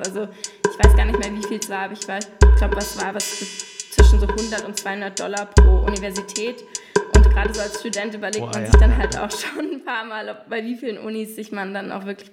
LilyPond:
\new DrumStaff \with { instrumentName = "Drums" } \drummode { \time 4/4 \tempo 4 = 76 hh8 hh16 <hh ss>16 <hh bd ss>8 hh16 hh16 hh8 hh16 hh16 <hh bd ss>8 hho16 hh16 | <cymc hh>8 hh16 hh16 <hh bd ss>8 hho16 hh16 hh8 hh16 hh16 <hh bd ss>8 hh16 hh16 | hh8 hh16 <hh ss>16 <hh bd ss>8 hho16 hh16 hh8 hh16 hh16 <hh bd ss>8 hh16 hh16 | }